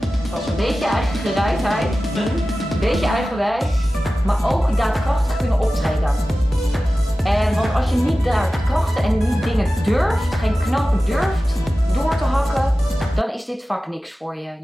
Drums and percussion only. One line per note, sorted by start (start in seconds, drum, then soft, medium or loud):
0.03 kick loud
0.03 snare medium
0.03 closed hi-hat medium
0.14 snare medium
0.25 snare medium
0.25 open hi-hat loud
0.36 snare medium
0.36 closed hi-hat medium
0.47 kick loud
0.47 snare loud
0.47 closed hi-hat medium
0.59 snare medium
0.70 snare loud
0.70 open hi-hat loud
0.81 snare medium
0.81 closed hi-hat medium
0.92 kick loud
0.92 snare loud
0.92 closed hi-hat medium
1.03 snare medium
1.03 closed hi-hat soft
1.15 snare loud
1.15 open hi-hat loud
1.26 snare medium
1.26 closed hi-hat medium
1.37 kick loud
1.37 snare loud
1.37 closed hi-hat medium
1.48 snare medium
1.48 mid tom medium
1.59 snare loud
1.59 open hi-hat loud
1.71 snare medium
1.71 closed hi-hat medium
1.71 mid tom medium
1.82 kick loud
1.82 snare loud
1.82 closed hi-hat medium
1.93 snare medium
1.93 closed hi-hat soft
2.04 snare loud
2.04 open hi-hat medium
2.04 mid tom medium
2.15 snare medium
2.15 closed hi-hat medium
2.27 kick loud
2.27 snare loud
2.27 closed hi-hat medium
2.38 snare medium
2.38 closed hi-hat soft
2.49 snare loud
2.49 open hi-hat loud
2.60 snare loud
2.60 closed hi-hat medium
2.60 mid tom medium
2.71 kick loud
2.71 snare loud
2.71 closed hi-hat medium
2.83 snare medium
2.83 closed hi-hat soft
2.94 kick medium
2.94 snare loud
2.94 open hi-hat loud
2.94 mid tom medium
3.05 snare loud
3.61 kick loud
3.61 closed hi-hat medium
3.61 crash loud
3.61 shaker medium
3.72 shaker soft
3.83 open hi-hat loud
3.94 closed hi-hat medium
3.94 mid tom medium
3.94 shaker medium
4.06 kick loud
4.06 clap loud
4.06 closed hi-hat medium
4.06 shaker medium
4.17 shaker soft
4.28 open hi-hat loud
4.39 closed hi-hat medium
4.39 mid tom medium
4.39 shaker medium
4.50 kick loud
4.50 closed hi-hat medium
4.50 shaker medium
4.62 closed hi-hat soft
4.62 shaker soft
4.73 open hi-hat loud
4.84 closed hi-hat medium
4.84 shaker medium
4.95 kick loud
4.95 clap loud
4.95 closed hi-hat medium
4.95 shaker medium
5.06 shaker soft
5.18 open hi-hat loud
5.29 closed hi-hat medium
5.29 shaker medium
5.40 kick loud
5.40 closed hi-hat medium
5.40 shaker medium
5.52 shaker soft
5.62 open hi-hat loud
5.74 closed hi-hat medium
5.74 mid tom medium
5.74 shaker medium
5.85 kick loud
5.85 clap loud
5.85 closed hi-hat medium
5.85 shaker medium
5.95 shaker soft
6.07 open hi-hat loud
6.18 closed hi-hat medium
6.18 mid tom medium
6.18 shaker medium
6.30 kick loud
6.30 closed hi-hat medium
6.30 shaker medium
6.41 closed hi-hat soft
6.41 mid tom medium
6.41 shaker soft
6.52 kick medium
6.52 open hi-hat loud
6.63 open hi-hat medium
6.63 shaker medium
6.74 kick loud
6.74 clap loud
6.74 closed hi-hat medium
6.74 shaker medium
6.85 shaker soft
6.97 open hi-hat loud
7.08 closed hi-hat medium
7.08 shaker medium
7.19 kick loud
7.19 closed hi-hat medium
7.19 shaker medium
7.31 shaker soft
7.42 open hi-hat loud
7.53 closed hi-hat medium
7.53 mid tom medium
7.53 shaker medium
7.64 kick loud
7.64 clap loud
7.64 closed hi-hat medium
7.64 shaker medium
7.76 shaker soft
7.86 open hi-hat loud
7.98 closed hi-hat medium
7.98 mid tom medium
7.98 shaker medium
8.08 kick loud
8.08 closed hi-hat medium
8.08 shaker medium
8.20 closed hi-hat soft
8.20 shaker soft
8.31 open hi-hat loud
8.42 closed hi-hat medium
8.42 shaker medium
8.53 kick loud
8.53 clap loud
8.53 closed hi-hat medium
8.53 shaker medium
8.65 shaker soft
8.76 open hi-hat loud
8.87 closed hi-hat medium
8.87 shaker medium
8.98 kick loud
8.98 closed hi-hat medium
8.98 shaker medium
9.10 closed hi-hat soft
9.10 shaker soft
9.21 open hi-hat loud
9.31 closed hi-hat soft
9.31 mid tom medium
9.31 shaker medium
9.43 kick loud
9.43 clap loud
9.43 closed hi-hat medium
9.43 shaker medium
9.54 shaker soft
9.65 open hi-hat loud
9.77 closed hi-hat medium
9.77 mid tom medium
9.77 shaker medium
9.87 kick loud
9.87 closed hi-hat medium
9.87 shaker medium
9.99 closed hi-hat soft
9.99 mid tom medium
9.99 shaker soft
10.10 kick medium
10.10 open hi-hat loud
10.21 open hi-hat medium
10.21 shaker medium
10.32 kick loud
10.32 clap loud
10.32 closed hi-hat medium
10.32 shaker medium
10.43 shaker soft
10.55 open hi-hat loud
10.66 closed hi-hat medium
10.66 shaker medium
10.77 kick loud
10.77 closed hi-hat medium
10.77 ride medium
10.77 shaker medium
10.89 shaker soft
11.00 open hi-hat loud
11.11 closed hi-hat medium
11.11 mid tom medium
11.11 shaker medium
11.22 kick loud
11.22 clap loud
11.22 closed hi-hat medium
11.22 ride medium
11.22 shaker medium
11.34 shaker soft
11.45 open hi-hat loud
11.56 closed hi-hat medium
11.56 mid tom medium
11.56 shaker medium
11.67 kick loud
11.67 closed hi-hat medium
11.67 ride medium
11.67 shaker medium
11.78 closed hi-hat soft
11.78 shaker soft
11.89 open hi-hat loud
12.00 closed hi-hat medium
12.00 shaker medium
12.12 kick loud
12.12 clap loud
12.12 closed hi-hat medium
12.12 ride medium
12.12 shaker medium
12.23 shaker soft
12.34 open hi-hat loud
12.45 closed hi-hat medium
12.45 shaker medium
12.56 kick loud
12.56 closed hi-hat medium
12.56 ride medium
12.56 shaker medium
12.68 shaker soft
12.79 open hi-hat loud
12.90 closed hi-hat medium
12.90 mid tom medium
12.90 shaker medium
13.01 kick loud
13.01 clap loud
13.01 closed hi-hat medium
13.01 ride medium
13.01 shaker medium
13.13 shaker soft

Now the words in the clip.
Zoals een beetje eigen gereidheid, mhm. een beetje eigenwijs, maar ook daadkrachtig kunnen optreden. En, want als je niet daar krachten en niet dingen durft, geen knopen durft door te hakken, dan is dit vak niks voor je.